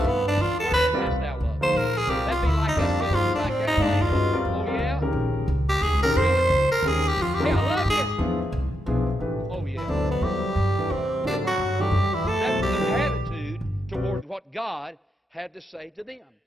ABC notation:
X:1
M:3/4
L:1/8
Q:"Swing" 1/4=177
K:G
V:1 name="Tenor saxophone"
B, D =F A B z | [K:Bbdor] z3 c B A | G F =E _E =D G | F =D C E D F- |
F2 z4 | z3 G A B | c3 B A G | (3F G F E G A z |
z6 | [K:Ador] z3 E D B, | G4 C2 | D F2 G2 E |
A2 G3 z | z6 |]
V:2 name="Grand piano"
z4 z [G,C=F_Bd] | [K:Bbdor] z3 [F,B,EAc] z2 | [G,CFB=d] z3 [G,CFBd] z | [F,B,EAc] z3 [B,EA=df] z |
[A,D^F=Be] [G,C=F_B=d]2 [G,CFBd] z [E,A,_DGB]- | [E,A,DGB]2 z3 [E,A,DGB] | z4 [E,A,DGB] z | z [E,A,DGB] z4 |
[F,=B,=D=E^G] z3 [F,B,DEG] z | [K:Ador] [E,A,DGB] z3 [F,B,EAc] z | [F,B,EAc] z2 [E,A,DGB] z2 | [D,G,CFA] z2 [E,A,DGA] z2 |
z [B,,F,EAc]2 [E,A,DGB] z2 | z4 [G,CFBd] z |]
V:3 name="Trombone" clef=bass
z6 | [K:Bbdor] z6 | z6 | z6 |
z6 | z6 | z6 | z6 |
z6 | [K:Ador] z3 E, D, B,, | G,4 C,2 | D, F,2 G,2 E, |
A,2 G,3 z | z6 |]
V:4 name="Upright bass" clef=bass
G,,2 E,,2 ^D,,2 | [K:Bbdor] C,,2 =D,,2 B,,,2 | C,,2 =D,,2 F,,2 | G,,2 =A,,2 (3_A,, G,, E,, |
G,,2 F,,2 =D,,2 | B,,,2 D,,2 (3E,, D,, B,,, | F,,2 D,, z E,,2 | F,,2 G,,2 A,,2 |
=E,,2 C,, z =B,,,2 | [K:Ador] A,,,2 G,,,2 D,,2 | E,,2 G,,2 E,,2 | A,,2 G,,2 F,,2 |
E,,2 C,, z B,,,2 | A,,,2 G,,,2 B,,,2 |]